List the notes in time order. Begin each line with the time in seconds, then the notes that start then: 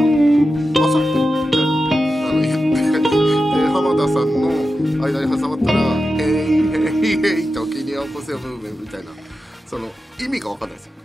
Already playing: A#2 D#3 A#3 D#4
0.15 D4
0.38 D#3
0.75 D#3 C5
1.14 C4
1.53 D#3 A#4
1.91 C4 D#4
2.32 D#3
2.72 C4
3.05 A#4
3.12 D#3 G#4
3.52 C4
3.93 D#3
4.35 C4
4.79 D#3
5.23 C4
5.61 D#2 A#2
5.68 D#3 G3 D#4
5.75 A#3